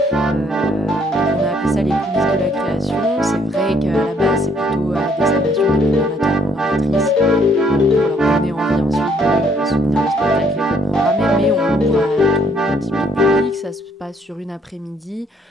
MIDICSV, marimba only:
0, 0, Header, 1, 2, 480
1, 0, Start_track
1, 0, Tempo, 505476
1, 119, Time_signature, 2, 2, 24, 8
1, 6838, Tempo, 496689
1, 14195, End_track
2, 0, Start_track
2, 0, Title_t, "Marimba"
2, 0, Program_c, 0, 12
2, 0, Note_on_c, 0, 74, 83
2, 804, Note_off_c, 0, 74, 0
2, 839, Note_on_c, 0, 81, 100
2, 954, Note_on_c, 0, 79, 89
2, 966, Note_off_c, 0, 81, 0
2, 1066, Note_on_c, 0, 77, 110
2, 1084, Note_off_c, 0, 79, 0
2, 1192, Note_on_c, 0, 76, 91
2, 1200, Note_off_c, 0, 77, 0
2, 1311, Note_off_c, 0, 76, 0
2, 1312, Note_on_c, 0, 74, 99
2, 1543, Note_off_c, 0, 74, 0
2, 1809, Note_on_c, 0, 79, 102
2, 1929, Note_on_c, 0, 77, 91
2, 1933, Note_off_c, 0, 79, 0
2, 2032, Note_on_c, 0, 76, 98
2, 2041, Note_off_c, 0, 77, 0
2, 2165, Note_off_c, 0, 76, 0
2, 2171, Note_on_c, 0, 74, 85
2, 2271, Note_on_c, 0, 73, 77
2, 2294, Note_off_c, 0, 74, 0
2, 2504, Note_off_c, 0, 73, 0
2, 2750, Note_on_c, 0, 77, 86
2, 2879, Note_on_c, 0, 76, 106
2, 2885, Note_off_c, 0, 77, 0
2, 3361, Note_on_c, 0, 74, 96
2, 3380, Note_off_c, 0, 76, 0
2, 3737, Note_off_c, 0, 74, 0
2, 3743, Note_on_c, 0, 69, 83
2, 3961, Note_off_c, 0, 69, 0
2, 3983, Note_on_c, 0, 67, 82
2, 4423, Note_off_c, 0, 67, 0
2, 4704, Note_on_c, 0, 77, 77
2, 4820, Note_off_c, 0, 77, 0
2, 4821, Note_on_c, 0, 76, 78
2, 4938, Note_off_c, 0, 76, 0
2, 4947, Note_on_c, 0, 74, 101
2, 5051, Note_on_c, 0, 73, 73
2, 5061, Note_off_c, 0, 74, 0
2, 5169, Note_on_c, 0, 70, 89
2, 5173, Note_off_c, 0, 73, 0
2, 5287, Note_on_c, 0, 67, 77
2, 5291, Note_off_c, 0, 70, 0
2, 5509, Note_off_c, 0, 67, 0
2, 5509, Note_on_c, 0, 69, 74
2, 5634, Note_on_c, 0, 70, 82
2, 5641, Note_off_c, 0, 69, 0
2, 6554, Note_off_c, 0, 70, 0
2, 6581, Note_on_c, 0, 74, 100
2, 6700, Note_off_c, 0, 74, 0
2, 6703, Note_on_c, 0, 73, 92
2, 6792, Note_off_c, 0, 73, 0
2, 6803, Note_on_c, 0, 70, 109
2, 6812, Note_on_c, 0, 73, 78
2, 6838, Note_off_c, 0, 73, 0
2, 6898, Note_off_c, 0, 70, 0
2, 6909, Note_on_c, 0, 70, 73
2, 6933, Note_on_c, 0, 69, 90
2, 6948, Note_off_c, 0, 70, 0
2, 7043, Note_on_c, 0, 67, 85
2, 7070, Note_off_c, 0, 69, 0
2, 7167, Note_on_c, 0, 65, 86
2, 7185, Note_off_c, 0, 67, 0
2, 7414, Note_on_c, 0, 67, 92
2, 7432, Note_off_c, 0, 65, 0
2, 7522, Note_on_c, 0, 69, 94
2, 7552, Note_off_c, 0, 67, 0
2, 8468, Note_off_c, 0, 69, 0
2, 8512, Note_on_c, 0, 81, 103
2, 8643, Note_off_c, 0, 81, 0
2, 8649, Note_on_c, 0, 79, 98
2, 8759, Note_on_c, 0, 77, 107
2, 8772, Note_off_c, 0, 79, 0
2, 8884, Note_on_c, 0, 76, 96
2, 8887, Note_off_c, 0, 77, 0
2, 8992, Note_on_c, 0, 74, 101
2, 8997, Note_off_c, 0, 76, 0
2, 9223, Note_off_c, 0, 74, 0
2, 9504, Note_on_c, 0, 81, 100
2, 9607, Note_on_c, 0, 79, 105
2, 9609, Note_off_c, 0, 81, 0
2, 9714, Note_on_c, 0, 77, 106
2, 9732, Note_off_c, 0, 79, 0
2, 9827, Note_on_c, 0, 76, 89
2, 9846, Note_off_c, 0, 77, 0
2, 9944, Note_on_c, 0, 74, 87
2, 9949, Note_off_c, 0, 76, 0
2, 10179, Note_off_c, 0, 74, 0
2, 10446, Note_on_c, 0, 77, 91
2, 10464, Note_on_c, 0, 79, 96
2, 10479, Note_off_c, 0, 77, 0
2, 10496, Note_on_c, 0, 77, 97
2, 10502, Note_off_c, 0, 79, 0
2, 10563, Note_on_c, 0, 76, 101
2, 10565, Note_off_c, 0, 77, 0
2, 10785, Note_on_c, 0, 74, 99
2, 10789, Note_off_c, 0, 76, 0
2, 10908, Note_off_c, 0, 74, 0
2, 10922, Note_on_c, 0, 73, 105
2, 11290, Note_on_c, 0, 70, 97
2, 11296, Note_off_c, 0, 73, 0
2, 11409, Note_on_c, 0, 69, 93
2, 11413, Note_off_c, 0, 70, 0
2, 11563, Note_off_c, 0, 69, 0
2, 11574, Note_on_c, 0, 69, 65
2, 11640, Note_off_c, 0, 69, 0
2, 11646, Note_on_c, 0, 67, 93
2, 12326, Note_off_c, 0, 67, 0
2, 12622, Note_on_c, 0, 67, 101
2, 12836, Note_off_c, 0, 67, 0
2, 14195, End_track
0, 0, End_of_file